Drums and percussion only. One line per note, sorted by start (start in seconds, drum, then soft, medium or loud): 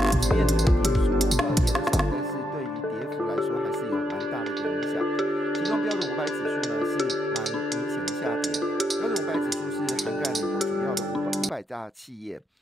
0.02 snare medium
0.04 snare medium
0.06 snare medium
0.08 snare medium
0.10 kick medium
0.10 snare loud
0.10 closed hi-hat medium
0.10 mid tom medium
0.22 tambourine medium
0.41 mid tom soft
0.49 closed hi-hat medium
0.59 tambourine soft
0.67 kick loud
0.85 closed hi-hat medium
0.85 mid tom medium
0.95 kick medium
1.21 closed hi-hat medium
1.31 mid tom soft
1.31 tambourine medium
1.39 snare loud
1.49 mid tom soft
1.57 kick loud
1.57 closed hi-hat medium
1.57 mid tom medium
1.67 tambourine medium
1.75 snare medium
1.87 snare medium
1.93 closed hi-hat medium
1.93 tambourine soft
1.99 snare medium
2.29 closed hi-hat medium
2.66 closed hi-hat medium
2.76 tambourine medium
3.02 closed hi-hat medium
3.12 tambourine medium
3.38 closed hi-hat medium
3.74 closed hi-hat medium
4.10 closed hi-hat medium
4.20 tambourine medium
4.46 closed hi-hat medium
4.57 tambourine medium
4.83 closed hi-hat medium
5.19 closed hi-hat medium
5.55 closed hi-hat medium
5.65 tambourine medium
5.91 closed hi-hat medium
6.01 tambourine medium
6.27 closed hi-hat medium
6.63 closed hi-hat medium
7.00 closed hi-hat medium
7.10 tambourine medium
7.36 closed hi-hat medium
7.46 tambourine medium
7.72 closed hi-hat medium
8.08 closed hi-hat medium
8.44 closed hi-hat medium
8.54 tambourine medium
8.80 closed hi-hat medium
8.90 tambourine medium
9.16 closed hi-hat medium
9.52 closed hi-hat medium
9.89 closed hi-hat medium
9.99 tambourine medium
10.25 closed hi-hat medium
10.35 tambourine medium
10.61 closed hi-hat medium
10.97 closed hi-hat medium
11.33 closed hi-hat medium
11.43 tambourine medium